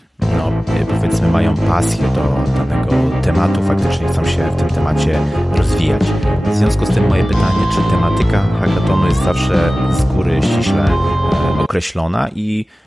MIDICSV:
0, 0, Header, 1, 5, 480
1, 0, Start_track
1, 0, Key_signature, 0, "minor"
1, 0, Tempo, 443131
1, 258, Time_signature, 4, 2, 24, 8
1, 12639, End_track
2, 0, Start_track
2, 0, Title_t, "Lead electric guitar"
2, 0, Program_c, 0, 29
2, 7708, Note_on_c, 0, 74, 82
2, 7931, Note_off_c, 0, 74, 0
2, 7935, Note_on_c, 0, 72, 81
2, 8637, Note_off_c, 0, 72, 0
2, 8650, Note_on_c, 0, 72, 73
2, 8893, Note_on_c, 0, 76, 93
2, 8906, Note_off_c, 0, 72, 0
2, 9252, Note_on_c, 0, 74, 87
2, 9271, Note_off_c, 0, 76, 0
2, 9616, Note_off_c, 0, 74, 0
2, 9621, Note_on_c, 0, 72, 75
2, 9856, Note_on_c, 0, 75, 87
2, 9870, Note_off_c, 0, 72, 0
2, 10775, Note_off_c, 0, 75, 0
2, 11548, Note_on_c, 0, 74, 85
2, 11790, Note_off_c, 0, 74, 0
2, 11803, Note_on_c, 0, 72, 84
2, 12502, Note_off_c, 0, 72, 0
2, 12515, Note_on_c, 0, 72, 74
2, 12639, Note_off_c, 0, 72, 0
2, 12639, End_track
3, 0, Start_track
3, 0, Title_t, "Clean electric guitar"
3, 0, Program_c, 1, 27
3, 236, Note_on_c, 1, 45, 77
3, 245, Note_on_c, 1, 52, 79
3, 247, Note_on_c, 1, 60, 80
3, 256, Note_on_c, 1, 64, 89
3, 258, Note_on_c, 1, 69, 79
3, 459, Note_off_c, 1, 69, 0
3, 472, Note_on_c, 1, 69, 65
3, 475, Note_off_c, 1, 64, 0
3, 488, Note_on_c, 1, 64, 60
3, 492, Note_off_c, 1, 60, 0
3, 497, Note_on_c, 1, 60, 48
3, 707, Note_off_c, 1, 52, 0
3, 720, Note_on_c, 1, 52, 61
3, 724, Note_off_c, 1, 60, 0
3, 726, Note_off_c, 1, 64, 0
3, 726, Note_off_c, 1, 69, 0
3, 729, Note_off_c, 1, 45, 0
3, 729, Note_on_c, 1, 60, 63
3, 739, Note_on_c, 1, 64, 67
3, 739, Note_on_c, 1, 69, 67
3, 955, Note_off_c, 1, 69, 0
3, 966, Note_off_c, 1, 64, 0
3, 968, Note_on_c, 1, 69, 77
3, 972, Note_off_c, 1, 52, 0
3, 977, Note_off_c, 1, 60, 0
3, 979, Note_on_c, 1, 64, 69
3, 981, Note_on_c, 1, 60, 71
3, 985, Note_on_c, 1, 52, 61
3, 990, Note_on_c, 1, 45, 63
3, 1195, Note_off_c, 1, 52, 0
3, 1208, Note_off_c, 1, 64, 0
3, 1208, Note_on_c, 1, 52, 64
3, 1209, Note_off_c, 1, 60, 0
3, 1214, Note_on_c, 1, 60, 67
3, 1218, Note_off_c, 1, 69, 0
3, 1221, Note_on_c, 1, 64, 63
3, 1231, Note_on_c, 1, 69, 73
3, 1442, Note_off_c, 1, 69, 0
3, 1455, Note_on_c, 1, 69, 69
3, 1457, Note_off_c, 1, 64, 0
3, 1467, Note_off_c, 1, 45, 0
3, 1470, Note_on_c, 1, 64, 64
3, 1480, Note_off_c, 1, 60, 0
3, 1485, Note_on_c, 1, 60, 58
3, 1681, Note_off_c, 1, 52, 0
3, 1685, Note_on_c, 1, 45, 85
3, 1694, Note_off_c, 1, 64, 0
3, 1694, Note_on_c, 1, 52, 81
3, 1696, Note_off_c, 1, 60, 0
3, 1696, Note_off_c, 1, 69, 0
3, 1701, Note_on_c, 1, 60, 87
3, 1707, Note_on_c, 1, 64, 93
3, 1709, Note_on_c, 1, 69, 81
3, 1928, Note_off_c, 1, 69, 0
3, 1941, Note_on_c, 1, 69, 60
3, 1945, Note_off_c, 1, 64, 0
3, 1958, Note_on_c, 1, 64, 58
3, 1962, Note_off_c, 1, 60, 0
3, 1966, Note_on_c, 1, 60, 57
3, 2161, Note_off_c, 1, 45, 0
3, 2166, Note_off_c, 1, 52, 0
3, 2169, Note_off_c, 1, 69, 0
3, 2177, Note_off_c, 1, 64, 0
3, 2181, Note_on_c, 1, 48, 72
3, 2187, Note_on_c, 1, 55, 82
3, 2188, Note_off_c, 1, 60, 0
3, 2193, Note_on_c, 1, 60, 85
3, 2202, Note_on_c, 1, 63, 81
3, 2205, Note_on_c, 1, 67, 92
3, 2408, Note_off_c, 1, 67, 0
3, 2421, Note_on_c, 1, 67, 58
3, 2423, Note_off_c, 1, 63, 0
3, 2436, Note_on_c, 1, 63, 58
3, 2441, Note_off_c, 1, 60, 0
3, 2445, Note_on_c, 1, 60, 53
3, 2644, Note_off_c, 1, 55, 0
3, 2657, Note_on_c, 1, 55, 59
3, 2659, Note_off_c, 1, 63, 0
3, 2662, Note_off_c, 1, 60, 0
3, 2665, Note_off_c, 1, 48, 0
3, 2668, Note_off_c, 1, 67, 0
3, 2681, Note_on_c, 1, 67, 68
3, 2885, Note_off_c, 1, 67, 0
3, 2898, Note_on_c, 1, 67, 80
3, 2909, Note_off_c, 1, 55, 0
3, 2910, Note_on_c, 1, 63, 72
3, 2917, Note_on_c, 1, 60, 72
3, 2922, Note_on_c, 1, 55, 70
3, 2929, Note_on_c, 1, 48, 64
3, 3116, Note_off_c, 1, 55, 0
3, 3129, Note_on_c, 1, 55, 66
3, 3136, Note_off_c, 1, 63, 0
3, 3139, Note_off_c, 1, 67, 0
3, 3140, Note_off_c, 1, 60, 0
3, 3144, Note_on_c, 1, 60, 60
3, 3149, Note_on_c, 1, 63, 75
3, 3152, Note_on_c, 1, 67, 69
3, 3361, Note_off_c, 1, 67, 0
3, 3374, Note_on_c, 1, 67, 68
3, 3379, Note_off_c, 1, 63, 0
3, 3392, Note_on_c, 1, 63, 66
3, 3394, Note_off_c, 1, 60, 0
3, 3399, Note_off_c, 1, 48, 0
3, 3399, Note_on_c, 1, 60, 53
3, 3608, Note_off_c, 1, 55, 0
3, 3617, Note_on_c, 1, 48, 78
3, 3621, Note_on_c, 1, 55, 89
3, 3623, Note_off_c, 1, 63, 0
3, 3623, Note_off_c, 1, 67, 0
3, 3625, Note_off_c, 1, 60, 0
3, 3629, Note_on_c, 1, 60, 86
3, 3636, Note_on_c, 1, 63, 82
3, 3636, Note_on_c, 1, 67, 91
3, 3846, Note_off_c, 1, 67, 0
3, 3856, Note_off_c, 1, 63, 0
3, 3859, Note_on_c, 1, 67, 63
3, 3885, Note_off_c, 1, 60, 0
3, 3889, Note_on_c, 1, 60, 50
3, 4085, Note_off_c, 1, 55, 0
3, 4089, Note_off_c, 1, 48, 0
3, 4089, Note_on_c, 1, 53, 77
3, 4090, Note_off_c, 1, 67, 0
3, 4095, Note_off_c, 1, 60, 0
3, 4100, Note_on_c, 1, 60, 79
3, 4106, Note_on_c, 1, 65, 85
3, 4116, Note_on_c, 1, 68, 79
3, 4337, Note_off_c, 1, 65, 0
3, 4339, Note_off_c, 1, 68, 0
3, 4344, Note_on_c, 1, 68, 68
3, 4350, Note_on_c, 1, 65, 61
3, 4363, Note_off_c, 1, 60, 0
3, 4368, Note_on_c, 1, 60, 49
3, 4556, Note_off_c, 1, 53, 0
3, 4569, Note_on_c, 1, 53, 66
3, 4571, Note_off_c, 1, 65, 0
3, 4576, Note_off_c, 1, 60, 0
3, 4580, Note_on_c, 1, 60, 69
3, 4584, Note_on_c, 1, 65, 66
3, 4588, Note_off_c, 1, 68, 0
3, 4592, Note_on_c, 1, 68, 65
3, 4812, Note_off_c, 1, 68, 0
3, 4816, Note_on_c, 1, 68, 73
3, 4818, Note_off_c, 1, 65, 0
3, 4831, Note_on_c, 1, 65, 81
3, 4834, Note_off_c, 1, 53, 0
3, 4835, Note_off_c, 1, 60, 0
3, 4839, Note_on_c, 1, 60, 77
3, 4847, Note_on_c, 1, 53, 68
3, 5036, Note_off_c, 1, 53, 0
3, 5049, Note_on_c, 1, 53, 64
3, 5056, Note_off_c, 1, 60, 0
3, 5057, Note_off_c, 1, 65, 0
3, 5060, Note_on_c, 1, 60, 67
3, 5065, Note_off_c, 1, 68, 0
3, 5070, Note_on_c, 1, 65, 71
3, 5299, Note_off_c, 1, 65, 0
3, 5299, Note_on_c, 1, 68, 66
3, 5312, Note_on_c, 1, 65, 72
3, 5322, Note_off_c, 1, 60, 0
3, 5326, Note_on_c, 1, 60, 61
3, 5527, Note_off_c, 1, 53, 0
3, 5539, Note_off_c, 1, 65, 0
3, 5540, Note_on_c, 1, 53, 79
3, 5543, Note_off_c, 1, 60, 0
3, 5548, Note_on_c, 1, 60, 79
3, 5550, Note_off_c, 1, 68, 0
3, 5552, Note_on_c, 1, 65, 88
3, 5563, Note_on_c, 1, 68, 90
3, 5773, Note_off_c, 1, 68, 0
3, 5786, Note_on_c, 1, 68, 64
3, 5790, Note_off_c, 1, 65, 0
3, 5803, Note_on_c, 1, 65, 58
3, 5809, Note_off_c, 1, 60, 0
3, 5813, Note_on_c, 1, 60, 55
3, 6011, Note_off_c, 1, 53, 0
3, 6011, Note_on_c, 1, 44, 82
3, 6014, Note_off_c, 1, 68, 0
3, 6019, Note_on_c, 1, 51, 81
3, 6023, Note_off_c, 1, 65, 0
3, 6024, Note_on_c, 1, 56, 88
3, 6030, Note_off_c, 1, 60, 0
3, 6030, Note_on_c, 1, 63, 86
3, 6034, Note_on_c, 1, 60, 87
3, 6038, Note_on_c, 1, 68, 89
3, 6239, Note_off_c, 1, 68, 0
3, 6247, Note_off_c, 1, 63, 0
3, 6252, Note_on_c, 1, 68, 65
3, 6253, Note_off_c, 1, 60, 0
3, 6260, Note_off_c, 1, 56, 0
3, 6260, Note_on_c, 1, 63, 65
3, 6266, Note_on_c, 1, 60, 54
3, 6273, Note_on_c, 1, 56, 58
3, 6477, Note_off_c, 1, 56, 0
3, 6491, Note_off_c, 1, 60, 0
3, 6495, Note_off_c, 1, 63, 0
3, 6501, Note_off_c, 1, 44, 0
3, 6502, Note_off_c, 1, 68, 0
3, 6504, Note_on_c, 1, 60, 67
3, 6505, Note_off_c, 1, 51, 0
3, 6508, Note_on_c, 1, 63, 66
3, 6515, Note_on_c, 1, 68, 65
3, 6722, Note_off_c, 1, 68, 0
3, 6735, Note_off_c, 1, 63, 0
3, 6735, Note_on_c, 1, 68, 77
3, 6742, Note_off_c, 1, 60, 0
3, 6748, Note_on_c, 1, 63, 77
3, 6750, Note_on_c, 1, 56, 65
3, 6755, Note_on_c, 1, 60, 79
3, 6760, Note_on_c, 1, 51, 68
3, 6762, Note_on_c, 1, 44, 68
3, 6970, Note_off_c, 1, 56, 0
3, 6975, Note_off_c, 1, 60, 0
3, 6982, Note_off_c, 1, 63, 0
3, 6983, Note_on_c, 1, 56, 66
3, 6988, Note_on_c, 1, 60, 69
3, 6995, Note_off_c, 1, 68, 0
3, 6995, Note_on_c, 1, 63, 73
3, 7008, Note_on_c, 1, 68, 78
3, 7203, Note_off_c, 1, 68, 0
3, 7210, Note_off_c, 1, 63, 0
3, 7216, Note_on_c, 1, 68, 75
3, 7223, Note_on_c, 1, 63, 75
3, 7224, Note_off_c, 1, 60, 0
3, 7230, Note_off_c, 1, 56, 0
3, 7235, Note_off_c, 1, 51, 0
3, 7236, Note_off_c, 1, 44, 0
3, 7237, Note_on_c, 1, 60, 56
3, 7243, Note_on_c, 1, 56, 58
3, 7460, Note_on_c, 1, 44, 92
3, 7461, Note_off_c, 1, 56, 0
3, 7467, Note_off_c, 1, 63, 0
3, 7469, Note_on_c, 1, 51, 87
3, 7470, Note_off_c, 1, 60, 0
3, 7474, Note_off_c, 1, 68, 0
3, 7474, Note_on_c, 1, 56, 93
3, 7480, Note_on_c, 1, 63, 89
3, 7483, Note_on_c, 1, 60, 94
3, 7487, Note_on_c, 1, 68, 97
3, 7693, Note_off_c, 1, 68, 0
3, 7706, Note_on_c, 1, 68, 68
3, 7710, Note_off_c, 1, 63, 0
3, 7718, Note_off_c, 1, 60, 0
3, 7723, Note_on_c, 1, 63, 67
3, 7730, Note_off_c, 1, 56, 0
3, 7731, Note_on_c, 1, 60, 60
3, 7743, Note_on_c, 1, 56, 54
3, 7930, Note_off_c, 1, 44, 0
3, 7932, Note_off_c, 1, 51, 0
3, 7933, Note_off_c, 1, 68, 0
3, 7934, Note_off_c, 1, 60, 0
3, 7937, Note_off_c, 1, 56, 0
3, 7937, Note_on_c, 1, 45, 76
3, 7942, Note_off_c, 1, 63, 0
3, 7942, Note_on_c, 1, 52, 80
3, 7947, Note_on_c, 1, 60, 83
3, 7956, Note_on_c, 1, 64, 79
3, 7962, Note_on_c, 1, 69, 85
3, 8168, Note_off_c, 1, 69, 0
3, 8181, Note_on_c, 1, 69, 57
3, 8188, Note_off_c, 1, 64, 0
3, 8199, Note_off_c, 1, 60, 0
3, 8201, Note_on_c, 1, 64, 53
3, 8204, Note_on_c, 1, 60, 48
3, 8404, Note_off_c, 1, 52, 0
3, 8417, Note_on_c, 1, 52, 59
3, 8422, Note_off_c, 1, 45, 0
3, 8427, Note_off_c, 1, 64, 0
3, 8435, Note_off_c, 1, 60, 0
3, 8435, Note_off_c, 1, 69, 0
3, 8439, Note_on_c, 1, 60, 70
3, 8440, Note_on_c, 1, 64, 65
3, 8448, Note_on_c, 1, 69, 64
3, 8648, Note_off_c, 1, 69, 0
3, 8661, Note_on_c, 1, 69, 61
3, 8669, Note_off_c, 1, 64, 0
3, 8682, Note_on_c, 1, 64, 57
3, 8688, Note_off_c, 1, 60, 0
3, 8693, Note_on_c, 1, 60, 49
3, 8902, Note_off_c, 1, 52, 0
3, 9384, Note_on_c, 1, 45, 89
3, 9392, Note_off_c, 1, 64, 0
3, 9392, Note_off_c, 1, 69, 0
3, 9394, Note_off_c, 1, 60, 0
3, 9398, Note_on_c, 1, 60, 87
3, 9399, Note_on_c, 1, 52, 88
3, 9405, Note_on_c, 1, 64, 85
3, 9405, Note_on_c, 1, 69, 100
3, 9614, Note_off_c, 1, 69, 0
3, 9627, Note_on_c, 1, 69, 60
3, 9628, Note_off_c, 1, 64, 0
3, 9641, Note_on_c, 1, 64, 56
3, 9647, Note_off_c, 1, 60, 0
3, 9651, Note_on_c, 1, 60, 55
3, 9850, Note_off_c, 1, 45, 0
3, 9851, Note_off_c, 1, 69, 0
3, 9857, Note_off_c, 1, 52, 0
3, 9859, Note_off_c, 1, 64, 0
3, 9873, Note_on_c, 1, 48, 77
3, 9879, Note_on_c, 1, 55, 83
3, 9881, Note_off_c, 1, 60, 0
3, 9886, Note_on_c, 1, 60, 87
3, 9894, Note_on_c, 1, 63, 90
3, 9898, Note_on_c, 1, 67, 93
3, 10094, Note_off_c, 1, 67, 0
3, 10105, Note_off_c, 1, 63, 0
3, 10107, Note_on_c, 1, 67, 60
3, 10118, Note_on_c, 1, 63, 59
3, 10132, Note_off_c, 1, 60, 0
3, 10136, Note_on_c, 1, 60, 51
3, 10334, Note_off_c, 1, 55, 0
3, 10347, Note_off_c, 1, 63, 0
3, 10347, Note_on_c, 1, 55, 59
3, 10348, Note_off_c, 1, 48, 0
3, 10355, Note_off_c, 1, 60, 0
3, 10355, Note_off_c, 1, 67, 0
3, 10360, Note_on_c, 1, 60, 62
3, 10360, Note_on_c, 1, 63, 65
3, 10368, Note_on_c, 1, 67, 65
3, 10567, Note_off_c, 1, 67, 0
3, 10580, Note_on_c, 1, 67, 68
3, 10585, Note_off_c, 1, 63, 0
3, 10598, Note_on_c, 1, 63, 59
3, 10601, Note_off_c, 1, 60, 0
3, 10605, Note_on_c, 1, 60, 51
3, 10824, Note_off_c, 1, 55, 0
3, 11288, Note_on_c, 1, 48, 78
3, 11294, Note_on_c, 1, 55, 93
3, 11296, Note_off_c, 1, 63, 0
3, 11302, Note_off_c, 1, 60, 0
3, 11305, Note_off_c, 1, 67, 0
3, 11306, Note_on_c, 1, 60, 86
3, 11309, Note_on_c, 1, 63, 94
3, 11318, Note_on_c, 1, 67, 94
3, 11523, Note_off_c, 1, 67, 0
3, 11532, Note_off_c, 1, 63, 0
3, 11536, Note_on_c, 1, 67, 73
3, 11545, Note_on_c, 1, 63, 53
3, 11557, Note_off_c, 1, 60, 0
3, 11562, Note_on_c, 1, 60, 54
3, 11758, Note_off_c, 1, 48, 0
3, 11761, Note_off_c, 1, 55, 0
3, 11763, Note_off_c, 1, 67, 0
3, 11767, Note_off_c, 1, 63, 0
3, 11771, Note_on_c, 1, 53, 87
3, 11778, Note_off_c, 1, 60, 0
3, 11782, Note_on_c, 1, 60, 83
3, 11784, Note_on_c, 1, 65, 76
3, 11792, Note_on_c, 1, 68, 97
3, 11994, Note_off_c, 1, 68, 0
3, 11998, Note_on_c, 1, 68, 67
3, 12003, Note_off_c, 1, 65, 0
3, 12016, Note_on_c, 1, 65, 59
3, 12021, Note_off_c, 1, 60, 0
3, 12025, Note_on_c, 1, 60, 50
3, 12246, Note_off_c, 1, 53, 0
3, 12258, Note_off_c, 1, 60, 0
3, 12259, Note_on_c, 1, 53, 66
3, 12261, Note_off_c, 1, 65, 0
3, 12263, Note_on_c, 1, 60, 68
3, 12274, Note_on_c, 1, 65, 68
3, 12281, Note_off_c, 1, 68, 0
3, 12286, Note_on_c, 1, 68, 63
3, 12495, Note_off_c, 1, 68, 0
3, 12500, Note_on_c, 1, 68, 68
3, 12501, Note_off_c, 1, 65, 0
3, 12514, Note_on_c, 1, 65, 66
3, 12516, Note_off_c, 1, 60, 0
3, 12520, Note_on_c, 1, 60, 55
3, 12639, Note_off_c, 1, 53, 0
3, 12639, Note_off_c, 1, 60, 0
3, 12639, Note_off_c, 1, 65, 0
3, 12639, Note_off_c, 1, 68, 0
3, 12639, End_track
4, 0, Start_track
4, 0, Title_t, "Fingered electric bass"
4, 0, Program_c, 2, 33
4, 241, Note_on_c, 2, 33, 86
4, 407, Note_off_c, 2, 33, 0
4, 478, Note_on_c, 2, 33, 79
4, 645, Note_off_c, 2, 33, 0
4, 731, Note_on_c, 2, 33, 85
4, 895, Note_off_c, 2, 33, 0
4, 981, Note_on_c, 2, 33, 73
4, 1142, Note_off_c, 2, 33, 0
4, 1221, Note_on_c, 2, 33, 77
4, 1382, Note_off_c, 2, 33, 0
4, 1457, Note_on_c, 2, 44, 78
4, 1619, Note_off_c, 2, 44, 0
4, 1702, Note_on_c, 2, 32, 82
4, 1863, Note_off_c, 2, 32, 0
4, 1933, Note_on_c, 2, 33, 70
4, 2097, Note_off_c, 2, 33, 0
4, 2182, Note_on_c, 2, 36, 85
4, 2344, Note_off_c, 2, 36, 0
4, 2425, Note_on_c, 2, 36, 76
4, 2586, Note_off_c, 2, 36, 0
4, 2675, Note_on_c, 2, 36, 81
4, 2833, Note_off_c, 2, 36, 0
4, 2923, Note_on_c, 2, 34, 75
4, 3078, Note_off_c, 2, 34, 0
4, 3152, Note_on_c, 2, 48, 84
4, 3311, Note_off_c, 2, 48, 0
4, 3393, Note_on_c, 2, 36, 74
4, 3552, Note_off_c, 2, 36, 0
4, 3630, Note_on_c, 2, 43, 84
4, 4123, Note_on_c, 2, 29, 92
4, 4140, Note_off_c, 2, 43, 0
4, 4279, Note_off_c, 2, 29, 0
4, 4371, Note_on_c, 2, 29, 76
4, 4524, Note_off_c, 2, 29, 0
4, 4609, Note_on_c, 2, 29, 91
4, 4763, Note_off_c, 2, 29, 0
4, 4854, Note_on_c, 2, 29, 74
4, 5007, Note_off_c, 2, 29, 0
4, 5091, Note_on_c, 2, 29, 80
4, 5244, Note_off_c, 2, 29, 0
4, 5316, Note_on_c, 2, 38, 84
4, 5474, Note_off_c, 2, 38, 0
4, 5551, Note_on_c, 2, 38, 76
4, 5711, Note_off_c, 2, 38, 0
4, 5801, Note_on_c, 2, 29, 81
4, 5958, Note_off_c, 2, 29, 0
4, 6036, Note_on_c, 2, 32, 90
4, 6195, Note_off_c, 2, 32, 0
4, 6270, Note_on_c, 2, 32, 78
4, 6430, Note_off_c, 2, 32, 0
4, 6512, Note_on_c, 2, 32, 85
4, 6672, Note_off_c, 2, 32, 0
4, 6748, Note_on_c, 2, 29, 76
4, 6909, Note_off_c, 2, 29, 0
4, 7000, Note_on_c, 2, 44, 86
4, 7157, Note_off_c, 2, 44, 0
4, 7222, Note_on_c, 2, 32, 76
4, 7385, Note_off_c, 2, 32, 0
4, 7472, Note_on_c, 2, 35, 83
4, 7791, Note_off_c, 2, 35, 0
4, 7942, Note_on_c, 2, 33, 86
4, 8168, Note_off_c, 2, 33, 0
4, 8175, Note_on_c, 2, 33, 72
4, 8405, Note_off_c, 2, 33, 0
4, 8419, Note_on_c, 2, 33, 90
4, 8646, Note_off_c, 2, 33, 0
4, 8664, Note_on_c, 2, 32, 76
4, 8889, Note_off_c, 2, 32, 0
4, 8906, Note_on_c, 2, 33, 83
4, 9125, Note_off_c, 2, 33, 0
4, 9132, Note_on_c, 2, 33, 82
4, 9362, Note_off_c, 2, 33, 0
4, 9380, Note_on_c, 2, 33, 75
4, 9606, Note_off_c, 2, 33, 0
4, 9620, Note_on_c, 2, 38, 74
4, 9845, Note_off_c, 2, 38, 0
4, 9869, Note_on_c, 2, 36, 89
4, 10090, Note_off_c, 2, 36, 0
4, 10114, Note_on_c, 2, 36, 80
4, 10332, Note_off_c, 2, 36, 0
4, 10351, Note_on_c, 2, 36, 89
4, 10570, Note_off_c, 2, 36, 0
4, 10606, Note_on_c, 2, 36, 73
4, 10814, Note_off_c, 2, 36, 0
4, 10820, Note_on_c, 2, 36, 85
4, 11044, Note_off_c, 2, 36, 0
4, 11074, Note_on_c, 2, 36, 86
4, 11291, Note_off_c, 2, 36, 0
4, 11318, Note_on_c, 2, 46, 78
4, 11533, Note_off_c, 2, 46, 0
4, 11549, Note_on_c, 2, 43, 77
4, 11773, Note_on_c, 2, 29, 92
4, 11789, Note_off_c, 2, 43, 0
4, 11998, Note_off_c, 2, 29, 0
4, 12037, Note_on_c, 2, 29, 79
4, 12251, Note_off_c, 2, 29, 0
4, 12263, Note_on_c, 2, 29, 91
4, 12483, Note_off_c, 2, 29, 0
4, 12501, Note_on_c, 2, 38, 74
4, 12639, Note_off_c, 2, 38, 0
4, 12639, End_track
5, 0, Start_track
5, 0, Title_t, "Drums"
5, 241, Note_on_c, 9, 46, 48
5, 349, Note_off_c, 9, 46, 0
5, 726, Note_on_c, 9, 46, 44
5, 834, Note_off_c, 9, 46, 0
5, 1209, Note_on_c, 9, 46, 49
5, 1317, Note_off_c, 9, 46, 0
5, 1690, Note_on_c, 9, 46, 49
5, 1798, Note_off_c, 9, 46, 0
5, 2176, Note_on_c, 9, 46, 47
5, 2284, Note_off_c, 9, 46, 0
5, 2663, Note_on_c, 9, 46, 40
5, 2771, Note_off_c, 9, 46, 0
5, 3141, Note_on_c, 9, 46, 42
5, 3250, Note_off_c, 9, 46, 0
5, 3627, Note_on_c, 9, 46, 44
5, 3735, Note_off_c, 9, 46, 0
5, 4100, Note_on_c, 9, 46, 47
5, 4208, Note_off_c, 9, 46, 0
5, 4591, Note_on_c, 9, 46, 47
5, 4699, Note_off_c, 9, 46, 0
5, 5078, Note_on_c, 9, 46, 49
5, 5186, Note_off_c, 9, 46, 0
5, 5557, Note_on_c, 9, 46, 46
5, 5665, Note_off_c, 9, 46, 0
5, 6032, Note_on_c, 9, 46, 51
5, 6033, Note_on_c, 9, 36, 111
5, 6140, Note_off_c, 9, 46, 0
5, 6141, Note_off_c, 9, 36, 0
5, 6502, Note_on_c, 9, 46, 49
5, 6505, Note_on_c, 9, 38, 96
5, 6611, Note_off_c, 9, 46, 0
5, 6614, Note_off_c, 9, 38, 0
5, 6746, Note_on_c, 9, 36, 77
5, 6855, Note_off_c, 9, 36, 0
5, 6984, Note_on_c, 9, 46, 46
5, 7092, Note_off_c, 9, 46, 0
5, 7218, Note_on_c, 9, 36, 76
5, 7326, Note_off_c, 9, 36, 0
5, 7460, Note_on_c, 9, 38, 49
5, 7569, Note_off_c, 9, 38, 0
5, 7692, Note_on_c, 9, 45, 75
5, 7800, Note_off_c, 9, 45, 0
5, 7816, Note_on_c, 9, 43, 71
5, 7925, Note_off_c, 9, 43, 0
5, 7937, Note_on_c, 9, 36, 102
5, 7937, Note_on_c, 9, 49, 86
5, 8045, Note_off_c, 9, 49, 0
5, 8046, Note_off_c, 9, 36, 0
5, 8416, Note_on_c, 9, 46, 48
5, 8419, Note_on_c, 9, 38, 93
5, 8524, Note_off_c, 9, 46, 0
5, 8527, Note_off_c, 9, 38, 0
5, 8538, Note_on_c, 9, 38, 30
5, 8646, Note_off_c, 9, 38, 0
5, 8897, Note_on_c, 9, 46, 51
5, 8903, Note_on_c, 9, 36, 106
5, 9006, Note_off_c, 9, 46, 0
5, 9011, Note_off_c, 9, 36, 0
5, 9384, Note_on_c, 9, 46, 49
5, 9387, Note_on_c, 9, 38, 98
5, 9492, Note_off_c, 9, 46, 0
5, 9495, Note_off_c, 9, 38, 0
5, 9866, Note_on_c, 9, 36, 110
5, 9866, Note_on_c, 9, 46, 54
5, 9974, Note_off_c, 9, 36, 0
5, 9974, Note_off_c, 9, 46, 0
5, 10338, Note_on_c, 9, 46, 45
5, 10341, Note_on_c, 9, 38, 99
5, 10446, Note_off_c, 9, 46, 0
5, 10449, Note_off_c, 9, 38, 0
5, 10822, Note_on_c, 9, 36, 107
5, 10825, Note_on_c, 9, 46, 47
5, 10930, Note_off_c, 9, 36, 0
5, 10933, Note_off_c, 9, 46, 0
5, 11296, Note_on_c, 9, 46, 45
5, 11299, Note_on_c, 9, 38, 97
5, 11404, Note_off_c, 9, 46, 0
5, 11408, Note_off_c, 9, 38, 0
5, 11775, Note_on_c, 9, 36, 106
5, 11777, Note_on_c, 9, 46, 44
5, 11883, Note_off_c, 9, 36, 0
5, 11886, Note_off_c, 9, 46, 0
5, 12258, Note_on_c, 9, 46, 47
5, 12261, Note_on_c, 9, 38, 96
5, 12366, Note_off_c, 9, 46, 0
5, 12370, Note_off_c, 9, 38, 0
5, 12639, End_track
0, 0, End_of_file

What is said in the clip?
no, powiedzmy mają pasję do danego tematu, faktycznie chcą się w tym temacie rozwijać. W związku z tym moje pytanie, czy tematyka hackathonu jest zawsze z góry ściśle e, określona i